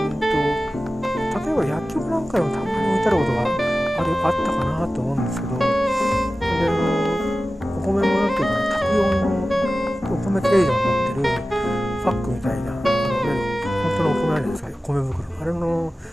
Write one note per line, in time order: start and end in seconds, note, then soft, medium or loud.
0.00 0.22 A3 soft
0.00 0.22 C4 soft
0.00 0.22 D4 soft
0.00 0.22 D#4 soft
0.22 0.71 A4 medium
0.34 0.69 C2 medium
0.73 1.02 C3 soft
0.73 1.02 A3 soft
0.73 1.02 D4 soft
0.73 1.02 F4 medium
1.03 1.19 C5 medium
1.15 1.42 C3 soft
1.15 1.42 A3 soft
1.15 1.43 D4 soft
1.15 1.43 F4 soft
1.15 1.37 A4 medium
1.35 1.46 F4 soft
1.44 1.97 G4 medium
1.56 1.90 A1 medium
1.96 2.24 C3 soft
1.96 2.24 A3 soft
1.96 2.24 D4 soft
1.96 2.24 F4 medium
2.36 2.64 C3 soft
2.36 2.64 A3 soft
2.36 2.64 D4 soft
2.36 2.64 F4 soft
2.36 2.67 G4 medium
2.65 3.19 A4 medium
2.76 3.11 A1 medium
3.18 3.45 C3 medium
3.18 3.45 A3 soft
3.18 3.45 D4 soft
3.18 3.46 F4 medium
3.18 3.44 A#4 medium
3.45 3.57 C5 medium
3.56 3.84 C3 soft
3.56 3.84 A3 soft
3.56 3.85 D4 soft
3.56 3.85 F4 soft
3.56 4.00 D5 medium
3.98 4.32 F2 medium
3.98 4.78 C5 medium
4.38 4.65 A3 soft
4.38 4.66 C#4 soft
4.38 4.66 D#4 soft
4.38 4.66 F4 medium
4.78 5.06 A3 soft
4.78 5.06 C#4 soft
4.78 5.06 D#4 soft
4.78 5.06 F4 soft
5.18 5.53 A#1 medium
5.18 5.53 A#2 medium
5.59 5.86 G#3 medium
5.59 5.87 A#3 soft
5.59 5.87 C4 soft
5.59 5.87 C#4 medium
5.59 5.89 C#5 loud
5.88 6.26 C5 medium
6.00 6.27 G#3 medium
6.00 6.27 A#3 soft
6.00 6.27 C4 soft
6.00 6.27 C#4 medium
6.41 6.75 F1 medium
6.41 6.69 A#4 medium
6.68 7.47 G#4 medium
6.79 7.07 G#3 medium
6.79 7.07 A#3 medium
6.79 7.07 C4 soft
6.79 7.08 C#4 medium
7.19 7.47 G#3 soft
7.19 7.47 A#3 soft
7.19 7.47 C4 soft
7.19 7.48 C#4 medium
7.60 7.95 F1 medium
7.60 7.95 F2 medium
8.00 8.28 G#3 medium
8.00 8.28 A#3 medium
8.00 8.28 C4 medium
8.00 8.28 C#4 medium
8.00 8.30 A#4 medium
8.29 8.44 C5 medium
8.40 8.68 G#3 soft
8.40 8.69 A#3 soft
8.40 8.68 C4 soft
8.40 8.68 C#4 medium
8.40 8.83 D#5 medium
8.81 9.16 F1 medium
8.81 9.21 C#5 medium
9.22 9.49 G#3 medium
9.22 9.49 A#3 medium
9.22 9.49 C4 soft
9.22 9.49 C#4 medium
9.50 9.67 C#5 medium
9.62 9.89 G#3 soft
9.62 9.89 A#3 soft
9.62 9.89 C4 soft
9.62 9.90 C#4 medium
9.62 9.97 C5 medium
10.02 10.37 A#1 medium
10.02 10.37 A#2 medium
10.43 10.70 A#2 medium
10.43 10.70 G#3 medium
10.43 10.70 C4 soft
10.43 10.70 F4 medium
10.43 10.71 C#5 loud
10.69 11.09 C5 medium
10.84 11.11 A#2 soft
10.84 11.11 G#3 soft
10.84 11.11 C4 soft
10.84 11.11 F4 soft
11.24 11.58 C2 medium
11.24 11.35 A#4 medium
11.51 12.26 G#4 medium
11.63 11.91 A#2 medium
11.63 11.91 G#3 soft
11.63 11.91 C4 medium
11.63 11.91 F4 medium
12.04 12.31 A#2 medium
12.04 12.31 G#3 soft
12.04 12.31 C4 soft
12.04 12.31 F4 medium
12.44 12.78 C2 medium
12.44 12.78 C3 medium
12.83 13.11 A#2 medium
12.83 13.11 G#3 medium
12.83 13.12 C4 soft
12.83 13.12 F4 medium
12.83 13.12 C#5 loud
13.11 13.25 C5 loud
13.23 13.51 A#2 soft
13.23 13.51 G#3 soft
13.23 13.52 C4 soft
13.23 13.51 F4 medium
13.23 13.67 A#4 medium
13.64 13.98 G2 medium
13.64 14.45 B4 medium
14.04 14.32 G#3 medium
14.04 14.32 B3 medium
14.04 14.32 F4 soft
14.04 14.32 G4 medium
14.45 14.57 G#3 medium
14.45 14.57 B3 soft
14.45 14.57 F4 soft
14.45 14.57 G4 medium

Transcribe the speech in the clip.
と例えば薬局なんかにもたまに置いてあることがあるあったかなと思うんですけどであのお米も何て言うかな卓用のお米形状になってるパックみたいなあの本当のお米あるじゃないですか米袋あれの